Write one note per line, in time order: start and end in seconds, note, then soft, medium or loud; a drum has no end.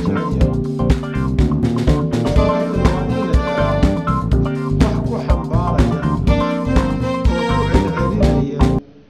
0.00 0.43 F3 medium
0.00 0.41 A#3 medium
0.00 0.42 C4 medium
0.00 0.42 A4 medium
0.05 0.15 G2 medium
0.05 muted clean electric guitar stroke soft
0.05 closed hi-hat soft
0.05 high conga medium
0.16 0.30 A#3 medium
0.16 0.29 F4 medium
0.16 0.29 A4 medium
0.16 0.28 C5 medium
0.16 open hi-hat medium
0.30 0.41 C2 medium
0.30 muted clean electric guitar stroke soft
0.30 closed hi-hat soft
0.40 0.60 A#1 medium
0.40 1.36 D3 medium
0.40 0.55 A#3 medium
0.40 1.37 A#3 medium
0.40 1.37 C4 medium
0.40 0.54 D4 medium
0.40 0.53 G4 medium
0.40 1.38 G4 medium
0.40 0.53 C5 medium
0.40 kick loud
0.40 closed hi-hat medium
0.40 muted conga medium
0.53 muted clean electric guitar stroke soft
0.53 closed hi-hat soft
0.64 muted clean electric guitar stroke soft
0.64 open hi-hat medium
0.79 0.88 A#1 medium
0.79 0.88 A#3 soft
0.79 0.88 D4 soft
0.79 0.88 G4 soft
0.79 0.88 C5 medium
0.79 closed hi-hat medium
0.90 kick loud
0.90 snare loud
0.90 clap medium
0.90 high conga medium
1.03 1.11 A#3 medium
1.03 1.12 D4 soft
1.03 1.12 G4 soft
1.03 1.12 D5 medium
1.03 closed hi-hat medium
1.13 1.34 C2 medium
1.13 1.28 A#3 medium
1.13 1.27 D4 medium
1.13 1.27 G4 medium
1.13 1.26 C5 medium
1.13 open hi-hat medium
1.27 muted clean electric guitar stroke soft
1.27 closed hi-hat soft
1.38 1.58 D2 loud
1.38 2.34 D#3 medium
1.38 2.34 A#3 medium
1.38 2.35 C4 medium
1.38 1.87 F#4 medium
1.38 muted clean electric guitar stroke soft
1.38 kick loud
1.38 snare soft
1.38 muted conga soft
1.51 muted clean electric guitar stroke soft
1.63 1.82 A#2 medium
1.63 snare medium
1.63 muted conga medium
1.63 low conga medium
1.76 muted clean electric guitar stroke soft
1.76 snare medium
1.87 1.98 D3 medium
1.87 2.01 A#3 medium
1.87 2.01 D#4 medium
1.87 2.00 F#4 medium
1.87 2.11 A4 medium
1.87 2.00 C5 medium
1.87 2.11 D5 medium
1.87 kick loud
1.87 snare medium
1.87 high conga medium
2.01 muted clean electric guitar stroke soft
2.01 high conga medium
2.11 2.23 A#2 medium
2.11 2.59 D#4 medium
2.11 2.59 A#4 medium
2.11 muted clean electric guitar stroke soft
2.11 snare medium
2.25 2.35 F#1 medium
2.25 2.35 A#3 soft
2.25 2.34 D#4 medium
2.25 2.34 F#4 medium
2.25 2.34 D5 medium
2.25 snare medium
2.35 2.47 G1 medium
2.35 4.28 F3 medium
2.35 4.28 A#3 medium
2.35 4.29 C4 medium
2.35 2.55 D4 loud
2.35 4.29 A4 medium
2.35 2.56 D5 loud
2.35 kick loud
2.35 crash medium
2.35 muted conga medium
2.48 2.58 A#3 medium
2.48 2.59 F4 medium
2.48 2.59 A4 medium
2.48 2.59 C5 medium
2.48 closed hi-hat soft
2.59 2.71 A#3 soft
2.59 2.72 F4 soft
2.59 2.72 A4 medium
2.59 2.72 C5 medium
2.59 open hi-hat medium
2.73 2.85 F1 medium
2.73 3.07 C4 medium
2.73 3.07 C5 medium
2.73 muted clean electric guitar stroke soft
2.73 closed hi-hat medium
2.84 3.04 G1 medium
2.84 muted clean electric guitar stroke soft
2.84 kick loud
2.84 snare loud
2.84 clap loud
2.84 high conga medium
2.98 muted clean electric guitar stroke soft
2.98 closed hi-hat soft
3.09 3.29 C4 medium
3.09 3.29 C5 medium
3.09 open hi-hat medium
3.09 low conga medium
3.22 muted clean electric guitar stroke soft
3.22 closed hi-hat soft
3.33 4.03 D4 loud
3.33 4.03 D5 loud
3.33 kick loud
3.33 closed hi-hat medium
3.33 muted conga soft
3.47 muted clean electric guitar stroke soft
3.47 closed hi-hat soft
3.57 3.78 G1 medium
3.57 3.72 A#3 medium
3.57 3.72 F4 medium
3.57 3.71 A4 medium
3.57 3.71 C5 loud
3.57 open hi-hat medium
3.57 muted conga medium
3.71 muted clean electric guitar stroke soft
3.71 closed hi-hat soft
3.83 3.93 G2 loud
3.83 muted clean electric guitar stroke soft
3.83 kick loud
3.83 snare medium
3.83 clap medium
3.83 high conga medium
3.96 muted clean electric guitar stroke medium
3.96 closed hi-hat soft
3.96 high conga medium
4.07 4.18 C2 medium
4.07 4.21 A#3 medium
4.07 4.21 F4 medium
4.07 4.21 A4 medium
4.07 4.20 C5 medium
4.07 open hi-hat medium
4.07 high conga medium
4.21 4.30 A1 medium
4.21 muted clean electric guitar stroke soft
4.21 closed hi-hat soft
4.31 4.42 A#1 loud
4.31 6.23 D3 medium
4.31 6.23 A#3 medium
4.31 6.24 C4 medium
4.31 6.24 G4 medium
4.31 muted clean electric guitar stroke soft
4.31 kick medium
4.31 closed hi-hat medium
4.31 muted conga medium
4.45 4.55 A#3 medium
4.45 4.55 D4 medium
4.45 4.55 G4 medium
4.45 4.56 D5 medium
4.45 closed hi-hat medium
4.55 4.67 A#3 medium
4.55 4.67 D4 soft
4.55 4.68 G4 medium
4.55 4.68 C5 medium
4.55 open hi-hat medium
4.70 4.79 G1 medium
4.70 closed hi-hat medium
4.80 4.99 A#1 medium
4.80 muted clean electric guitar stroke soft
4.80 kick loud
4.80 snare loud
4.80 clap loud
4.80 high conga medium
4.94 muted clean electric guitar stroke soft
4.94 closed hi-hat soft
5.04 open hi-hat medium
5.04 low conga medium
5.19 muted clean electric guitar stroke soft
5.19 closed hi-hat soft
5.29 5.43 A#3 medium
5.29 5.42 D4 medium
5.29 5.42 G4 medium
5.29 5.42 C5 medium
5.29 kick loud
5.29 closed hi-hat medium
5.43 muted clean electric guitar stroke medium
5.43 closed hi-hat soft
5.53 5.73 A#1 medium
5.53 muted clean electric guitar stroke soft
5.53 open hi-hat medium
5.53 muted conga medium
5.53 low conga medium
5.67 5.76 A#3 medium
5.67 5.76 D4 medium
5.67 5.76 G4 medium
5.67 5.76 C5 medium
5.67 closed hi-hat soft
5.77 5.89 A#2 loud
5.77 muted clean electric guitar stroke soft
5.77 kick loud
5.77 snare loud
5.77 clap medium
5.77 high conga medium
5.91 6.01 A#3 soft
5.91 6.01 D4 medium
5.91 6.01 G4 medium
5.91 6.00 D5 medium
5.91 closed hi-hat soft
5.91 high conga medium
6.02 6.14 D2 medium
6.02 6.17 A#3 medium
6.02 6.15 D4 medium
6.02 6.15 G4 medium
6.02 6.15 C5 medium
6.02 open hi-hat medium
6.02 high conga medium
6.16 6.25 F1 medium
6.16 muted clean electric guitar stroke medium
6.16 closed hi-hat soft
6.26 6.38 G1 loud
6.26 8.18 F3 medium
6.26 8.19 A#3 medium
6.26 8.19 C4 medium
6.26 6.47 D4 loud
6.26 8.20 A#4 medium
6.26 6.47 D5 loud
6.26 muted clean electric guitar stroke soft
6.26 kick medium
6.26 closed hi-hat medium
6.26 muted conga medium
6.40 6.50 A#3 medium
6.40 6.50 F4 medium
6.40 6.50 A4 medium
6.40 6.51 C5 medium
6.40 closed hi-hat medium
6.50 6.63 A#3 soft
6.50 6.63 F4 medium
6.50 6.63 A4 medium
6.50 6.63 C5 medium
6.50 open hi-hat medium
6.65 6.76 F1 medium
6.65 6.99 C4 medium
6.65 6.99 C5 loud
6.65 muted clean electric guitar stroke soft
6.65 closed hi-hat medium
6.76 6.95 G1 medium
6.76 muted clean electric guitar stroke soft
6.76 kick loud
6.76 snare loud
6.76 clap medium
6.76 high conga medium
6.90 muted clean electric guitar stroke soft
6.90 closed hi-hat medium
7.00 7.21 C4 medium
7.00 7.21 C5 loud
7.00 open hi-hat medium
7.00 low conga medium
7.14 muted clean electric guitar stroke soft
7.14 closed hi-hat soft
7.24 7.95 A#3 loud
7.24 7.95 A#4 loud
7.24 kick loud
7.24 closed hi-hat medium
7.24 muted conga soft
7.39 muted clean electric guitar stroke soft
7.39 closed hi-hat soft
7.48 7.69 G1 medium
7.48 7.64 A#3 medium
7.48 7.63 F4 medium
7.48 7.63 A4 medium
7.48 7.62 C5 medium
7.48 open hi-hat medium
7.48 muted conga medium
7.63 muted clean electric guitar stroke soft
7.63 closed hi-hat medium
7.74 7.85 G2 loud
7.74 muted clean electric guitar stroke soft
7.74 kick loud
7.74 snare loud
7.74 clap medium
7.74 high conga medium
7.87 muted clean electric guitar stroke medium
7.87 closed hi-hat medium
7.87 high conga medium
7.97 8.09 C2 medium
7.97 8.12 A#3 medium
7.97 8.10 F4 medium
7.97 8.10 A4 medium
7.97 8.09 C5 loud
7.97 open hi-hat medium
7.97 high conga medium
8.10 8.21 A1 medium
8.10 muted clean electric guitar stroke soft
8.10 closed hi-hat soft
8.20 8.40 A#1 loud
8.20 8.39 D3 loud
8.20 8.39 A#3 loud
8.20 8.40 A#3 loud
8.20 8.40 C4 loud
8.20 8.39 D4 loud
8.20 8.39 G4 loud
8.20 8.41 G4 loud
8.20 8.39 D5 loud
8.20 kick loud
8.20 snare loud
8.20 crash medium
8.59 8.77 A#1 loud
8.59 8.76 D3 loud
8.59 8.76 A#3 medium
8.59 8.77 A#3 medium
8.59 8.77 C4 loud
8.59 8.77 D4 medium
8.59 8.77 G4 loud
8.59 8.78 G4 loud
8.59 8.77 C5 medium
8.59 kick loud
8.59 snare loud